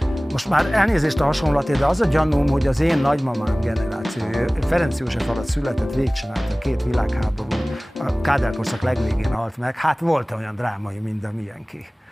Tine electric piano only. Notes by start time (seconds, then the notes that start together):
0.01 C4 E4 G4 D5
0.59 C4 E4 G4 D5
1.03 C4 E4 G4 D5
1.17 A3 F4 G4 C5
1.45 A3 F4 G4 C5
2.03 A3 F4 G4 D5
2.32 A#3 D4 F4 C5
2.89 A#3 D4 F4 C5
3.34 A#3 D4 F4 C5
3.47 A3 E4 F#4 D5
3.76 A3 E4 F#4 D5
4.33 A3 E4 F#4 D5
4.62 C4 E4 G4 D5
5.20 C4 E4 G4 D5
5.64 C4 E4 G4 D5
5.78 A3 F4 G4 C5
6.07 E5 G5
6.23 D5 F5
6.36 C5 E5
6.51 B4 D5
6.65 A4 C5
6.80 F4 A4
6.94 A#3 D4 F4 C5
7.51 A#3 D4 F4 C5
7.95 A#3 D4 F4 C5
8.09 A3 E4 F#4 D5
8.38 A3 E4 F#4 D5
8.95 A3 E4 F#4 D5
9.24 C4 E4 G4 D5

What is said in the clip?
Most már elnézést a hasonlatért, de az a gyanúm, hogy az én nagymamám generációja, Ferenc József alatt született, végigcsinálta a két világháborút, a Kádárkorszak legvégén halt meg, hát volt olyan drámai, mint a milyenki.